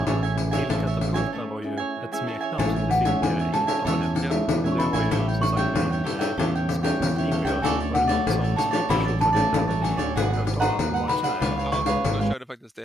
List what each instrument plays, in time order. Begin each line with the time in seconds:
Already playing: celesta A5
0.06 fingered electric bass A1, nylon-string guitar A3 C#4 E4 G#4, cavaquinho A4 C#5 E5 G#5, pandeiro
0.23 cavaquinho C#5 E5 G#5, pandeiro
0.36 nylon-string guitar C#4 E4 G#4, muted cavaquinho stroke, pandeiro
0.51 cavaquinho C#5 E5 G#5, pandeiro
0.69 fingered electric bass A1, nylon-string guitar E3 C#4 E4 G#4, cavaquinho A4 C#5 E5 G#5, pandeiro
0.87 cavaquinho C#5 E5, pandeiro
1.00 nylon-string guitar C#4 E4, pandeiro
1.14 cavaquinho C#5 E5 G#5, pandeiro
1.32 nylon-string guitar A3, cavaquinho A4 C#5 E5
1.63 nylon-string guitar C#4 E4 G#4, muted cavaquinho stroke
1.77 cavaquinho C#5 E5 G#5
1.97 nylon-string guitar E3
2.12 nylon-string guitar C#4 E4 G#4, cavaquinho C#5 E5 G#5
2.27 cavaquinho A4 C#5 E5 G#5
2.41 cavaquinho C#5 E5 G#5
2.58 fingered electric bass A1, nylon-string guitar A2 G#3 C#4, cavaquinho A4 C#5 E5 G#5, celesta G#5, pandeiro
2.75 cavaquinho C#5 E5 G#5, pandeiro
2.90 celesta F#5, muted cavaquinho stroke, pandeiro
3.03 nylon-string guitar G#3 C#4 E4, cavaquinho E5 G#5, pandeiro
3.07 cavaquinho C#5
3.22 fingered electric bass E2, nylon-string guitar E3, celesta G#5, pandeiro
3.39 cavaquinho C#5 E5 G#5, pandeiro
3.52 nylon-string guitar G#3 C#4 E4, cavaquinho A4 C#5 E5 G#5, celesta A5, pandeiro
3.67 cavaquinho C#5 E5 G#5, pandeiro
3.84 fingered electric bass E2, nylon-string guitar A2 G#3 C#4 E4, cavaquinho A4 C#5 E5 G#5, pandeiro
4.01 cavaquinho C#5 E5 G#5, pandeiro
4.15 muted cavaquinho stroke, pandeiro
4.30 nylon-string guitar G#3 C#4 E4, cavaquinho C#5 E5, pandeiro
4.48 fingered electric bass E2, nylon-string guitar E3, pandeiro
4.64 nylon-string guitar G#3 C#4 E4, cavaquinho C#5 E5 G#5, pandeiro
4.72 celesta C#6
4.78 cavaquinho A4 C#5 E5 G#5, celesta B5, pandeiro
4.93 fingered electric bass A1, cavaquinho C#5 E5 G#5, pandeiro
5.10 fingered electric bass A1, nylon-string guitar A2 G3 C#4 E4, cavaquinho G4 A4 C#5 G5, pandeiro
5.28 cavaquinho A4 C#5 G5, pandeiro
5.42 celesta C#6, muted cavaquinho stroke, pandeiro
5.56 nylon-string guitar G3 C#4 E4, cavaquinho A4 C#5 G5, pandeiro
5.75 fingered electric bass E2, pandeiro
5.91 cavaquinho A4 C#5 G5, pandeiro
6.04 nylon-string guitar G3 C#4 E4, cavaquinho G4 A4 C#5 G5, pandeiro
6.19 cavaquinho A4 C#5 G5, pandeiro
6.37 fingered electric bass E2, nylon-string guitar A2 G3 C#4 E4, cavaquinho G4 A4 C#5 G5, pandeiro
6.55 cavaquinho A4 C#5 G5, pandeiro
6.68 muted cavaquinho stroke, pandeiro
6.83 nylon-string guitar G3 C#4 E4, cavaquinho A4 C#5 G5, pandeiro
7.00 fingered electric bass E2, nylon-string guitar E3, pandeiro
7.16 nylon-string guitar G3 C#4 E4, cavaquinho A4 C#5 G5, pandeiro
7.31 cavaquinho G4 A4 C#5 G5, pandeiro
7.45 fingered electric bass C#2, cavaquinho A4 C#5 G5, pandeiro
7.62 fingered electric bass D2, nylon-string guitar D3 F#3 A3 C#4, cavaquinho F#4 A4 C#5 D5, celesta G#5, pandeiro
7.80 cavaquinho A4 C#5 D5, pandeiro
7.94 celesta F#5, muted cavaquinho stroke, pandeiro
8.07 nylon-string guitar F#3 A3, cavaquinho A4 C#5 D5, pandeiro
8.27 fingered electric bass A1, nylon-string guitar A2, pandeiro
8.41 cavaquinho A4 C#5 D5, pandeiro
8.56 nylon-string guitar F#3 A3 C#4, cavaquinho F#4 A4 C#5 D5, celesta A5, pandeiro
8.71 cavaquinho A4 C#5 D5, pandeiro
8.89 fingered electric bass A1, nylon-string guitar D3 F#3 A3 C#4, cavaquinho F#4 A4 C#5 D5, celesta B5, pandeiro
9.05 cavaquinho A4 C#5 D5, pandeiro
9.18 celesta A5, muted cavaquinho stroke, pandeiro
9.33 nylon-string guitar F#3 A3 C#4, cavaquinho A4 C#5 D5, pandeiro
9.52 fingered electric bass A1, nylon-string guitar A2, pandeiro
9.68 nylon-string guitar F#3 A3 C#4, cavaquinho A4 C#5 D5, pandeiro
9.82 cavaquinho F#4 A4 C#5 D5, celesta G#5, pandeiro
9.97 fingered electric bass D2, cavaquinho A4 C#5 D5, pandeiro
10.15 fingered electric bass G#1, nylon-string guitar G#2 F#3 B3 D#4, cavaquinho F#4 G#4 B4 F#5, pandeiro
10.31 cavaquinho G#4 B4 F#5, pandeiro
10.45 muted cavaquinho stroke, pandeiro
10.60 nylon-string guitar F#3 B3 D#4, cavaquinho G#4 B4 F#5, celesta A#5, pandeiro
10.79 fingered electric bass D#2, nylon-string guitar D#3, pandeiro
10.94 cavaquinho G#4 B4 F#5, pandeiro
11.08 nylon-string guitar F#3 B3 D#4, cavaquinho F#4 G#4 B4 F#5, celesta B5, pandeiro
11.23 cavaquinho G#4 B4 F#5, pandeiro
11.40 fingered electric bass C#2, nylon-string guitar C#3 G#3 B3 F4, cavaquinho F4 B4 C#5 F5, pandeiro
11.57 cavaquinho B4 C#5 F5, pandeiro
11.72 celesta C#6, muted cavaquinho stroke, pandeiro
11.85 nylon-string guitar G#3 B3 F4, cavaquinho B4 C#5 F5, pandeiro
12.04 fingered electric bass G#1, nylon-string guitar G#2, pandeiro
12.20 nylon-string guitar G#3 B3 F4, cavaquinho B4 C#5 F5, pandeiro